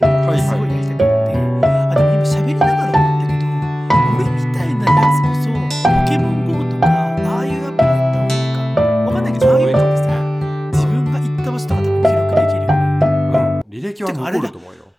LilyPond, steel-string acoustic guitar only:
\new Staff \with { instrumentName = "Steel-string acoustic guitar" } { \time 6/8 \key g \major \tempo 4. = 62 << { <g g'>8 g8 cis'2 | g'8 d'8 g'8 fis'8 d'8 fis'8 | <d b d' fis'>8 b8 d'4 b8 b16 d'16 | <e g d' g'>8 g8 d'4 g8 d'8 |
e'8 g16 a2~ a16 | g'8 d'8 g'8 fis'8 d'8 fis'8 | g'8 d'4. b4 | } \\ { cis4. a,8 b,8 cis8 | d4. d4. | b,4. d4. | b,4. e4. |
c4. a,8 b,8 c8 | d4. d4. | g,4. d4. | } >> }